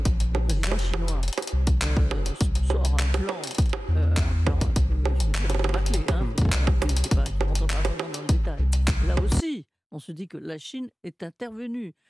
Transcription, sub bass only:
X:1
M:4/4
L:1/16
Q:1/4=102
K:Cm
V:1 name="Sub bass" clef=bass
B,,,3 F,,,4- F,,, z2 C,,4 F,,, z | C,,4- C,, z4 z =E,,4- E,, z | C,,3 G,,,4- G,,, z4 C,,3 z | G,,,4- G,,, z4 z C,,4- C,, z |]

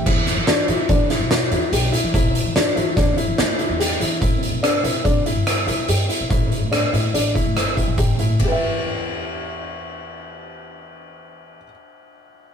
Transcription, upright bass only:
X:1
M:5/4
L:1/16
Q:1/4=144
K:Em
V:1 name="Upright bass" clef=bass
E,,3 E,3 E, z E,2 z B,,,3 E,, z B,,,2 z E, | B,,,2 z E,3 E,2 E,,2 z E, D,,2 z E,,3 E,2 | C,,3 C,3 C, z C,2 z G,,3 C,, z G,,2 z C, | A,,,2 z A,,3 A,,2 A,,,2 z A,, G,,,2 z A,,,3 A,,2 |
E,,16- E,,4- | E,,16- E,,4 |]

